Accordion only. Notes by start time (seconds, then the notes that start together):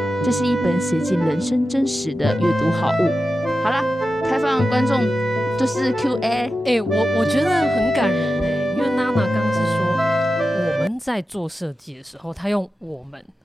Already playing: B4
1.06 C5
1.15 B4
1.21 A4
1.30 B4
2.27 B4 C5
2.42 C5
2.88 E5
3.05 D5
3.45 C5
4.01 A4
4.22 A4
4.59 B4
5.75 C5
5.84 B4
5.93 A4
6.02 B4
6.91 D5
7.45 F#5
7.61 E5
8.02 D5
8.41 D5
8.80 B4
9.17 C5
9.98 E5
10.40 D5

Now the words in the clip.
这是一本写进人生真实的阅读好物。好啦，开放观众 就是 Q&A。哎、我我觉得很感人哎、因为娜娜刚刚是说我们在做设计的时候，她用我们。